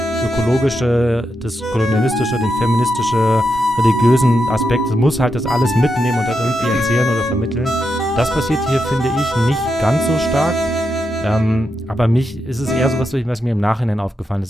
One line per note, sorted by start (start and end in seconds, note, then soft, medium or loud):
0.00 1.86 E2 medium
0.00 1.86 G#3 medium
0.00 1.87 B3 medium
0.00 1.87 D4 medium
0.00 0.88 E4 medium
0.00 1.88 G4 medium
1.61 1.75 B4 medium
1.78 1.96 C#5 medium
1.89 3.88 B2 medium
1.89 3.88 A3 medium
1.89 3.88 D4 medium
1.89 3.89 D#4 medium
1.89 3.89 F#4 medium
1.94 2.09 F#5 medium
2.11 2.46 G#5 medium
2.45 2.92 B5 medium
2.95 4.91 B5 loud
3.92 4.59 B2 medium
3.92 4.60 A3 medium
3.92 4.60 D4 medium
3.92 4.60 D#4 medium
3.92 4.60 F#4 medium
4.59 6.57 A2 medium
4.59 6.57 C4 medium
4.59 6.58 C#4 medium
4.59 6.58 E4 medium
4.59 6.58 G4 medium
5.47 5.61 B5 medium
5.64 5.84 A5 medium
5.82 5.99 F#5 loud
5.98 6.16 A5 medium
6.15 6.34 F#5 medium
6.32 6.67 E5 medium
6.61 7.29 A2 soft
6.61 7.29 A3 soft
6.61 7.29 C#4 soft
6.61 7.29 E4 soft
6.61 7.29 A4 medium
6.66 7.29 C#5 loud
7.28 9.93 E2 medium
7.28 9.94 G#3 medium
7.28 9.94 B3 medium
7.28 9.95 D4 medium
7.28 9.95 G4 medium
7.66 7.85 E5 loud
7.83 7.97 B4 medium
7.99 8.19 G4 medium
8.17 8.34 E5 loud
8.33 8.47 B4 medium
8.50 8.64 G4 loud
8.66 8.81 E5 loud
8.84 8.98 B4 medium
8.99 9.14 G4 medium
9.17 9.34 E5 medium
9.33 9.48 B4 medium
9.51 9.69 G4 medium
9.67 11.64 E4 loud
9.96 12.62 E2 medium
9.96 12.63 G#3 medium
9.96 12.63 B3 medium
9.96 12.63 D4 medium
9.96 12.64 G4 medium
12.67 12.99 E2 medium
12.67 12.99 G#3 medium
12.67 12.99 B3 medium
12.67 12.99 D4 medium
12.67 12.98 E4 medium
12.67 12.99 G4 medium